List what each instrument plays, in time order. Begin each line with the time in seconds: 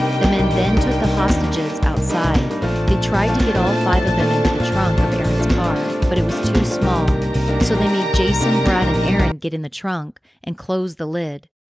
Already playing: string section C3 D#3 A#3, grand piano G3 A#3 D4, violin section G4 G5
0.00 picked electric bass C3, grand piano D#4
0.12 closed hi-hat
0.24 kick, snare, clap
0.38 picked electric bass C2, grand piano G3 A#3 D4 D#4, closed hi-hat
0.50 picked electric bass A#1, open hi-hat
0.65 picked electric bass B1, closed hi-hat
0.76 picked electric bass C2, grand piano G3 A#3 D4 D#4, kick, closed hi-hat
0.91 closed hi-hat
1.04 picked electric bass C2, open hi-hat
1.17 grand piano G3 A#3 D4 D#4, closed hi-hat
1.29 picked electric bass D#2, kick, snare, clap
1.44 grand piano G3 A#3 D4 D#4, closed hi-hat
1.56 open hi-hat
1.70 closed hi-hat
1.83 kick, closed hi-hat
1.96 picked electric bass C2, closed hi-hat
2.09 grand piano G3 A#3 D4 D#4, open hi-hat
2.23 picked electric bass C2, closed hi-hat
2.35 picked electric bass C3, kick, snare, clap
2.50 grand piano G3 A#3 D4 D#4, closed hi-hat
2.61 picked electric bass A#1, string section A#2 A3 D4, grand piano A3 C4 D4 F4, violin section A4 A5, open hi-hat
2.76 picked electric bass A1, closed hi-hat
2.87 picked electric bass A#1, kick, closed hi-hat
3.02 closed hi-hat
3.14 picked electric bass A#1, open hi-hat
3.28 grand piano A3 C4 D4 F4, closed hi-hat
3.40 kick, snare, clap
3.54 picked electric bass A#1, grand piano A3 C4 D4 E4, closed hi-hat
3.62 grand piano F4
3.66 picked electric bass A#2, open hi-hat
3.81 closed hi-hat
3.93 kick, closed hi-hat
4.07 picked electric bass A#1, closed hi-hat
4.18 picked electric bass A#2, grand piano A3 C4 D4 F4, open hi-hat
4.33 closed hi-hat
4.45 kick, snare, clap
4.59 picked electric bass A#2, grand piano A3 C4 D4 F4, closed hi-hat
4.72 picked electric bass G#1, string section G3, open hi-hat
4.85 picked electric bass A1, closed hi-hat
4.97 picked electric bass A#1, grand piano A3 C4 D4 F4, kick, closed hi-hat
5.11 closed hi-hat
5.24 picked electric bass A#1, open hi-hat
5.38 grand piano A3 C4 D4 F4, closed hi-hat
5.50 picked electric bass A1, kick, snare, clap
5.64 grand piano A3 C4 D4 F4, closed hi-hat
5.76 open hi-hat
5.90 closed hi-hat
6.02 kick, closed hi-hat
6.16 picked electric bass A1, closed hi-hat
6.29 grand piano A3 C4 D4 F4, open hi-hat
6.43 picked electric bass A2, closed hi-hat
6.55 picked electric bass A#2, kick, snare, clap
6.69 grand piano A3 C4 D4 F4, closed hi-hat
6.81 picked electric bass C2, string section C3 D#3 A#3, grand piano A#3 D4 D#4 G4, violin section A#4 A#5, open hi-hat
6.95 picked electric bass B1, closed hi-hat
7.07 picked electric bass C2, kick, closed hi-hat
7.21 closed hi-hat
7.34 picked electric bass C2, open hi-hat
7.48 grand piano A#3 D4 D#4 G4, closed hi-hat
7.61 picked electric bass A#1, kick, snare, clap
7.75 grand piano A#3 D4 D#4 G4, closed hi-hat
7.86 open hi-hat
8.01 closed hi-hat
8.14 kick, closed hi-hat
8.27 picked electric bass C2, closed hi-hat
8.40 picked electric bass C3, grand piano A#3 D4 D#4 G4, open hi-hat
8.54 closed hi-hat
8.66 kick, snare, clap
8.81 picked electric bass C2, grand piano A#3 D4 D#4 G4, closed hi-hat
8.92 picked electric bass A#1, string section G3, open hi-hat
9.07 picked electric bass B1, closed hi-hat
9.20 picked electric bass C2, grand piano A#3 D4 D#4 G4, kick, closed hi-hat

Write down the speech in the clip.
The men then took the hostages outside. They tried to get all five of them into the trunk of Aaron's car, but it was too small, so they made Jason, Brad, and Aaron get in the trunk and close the lid.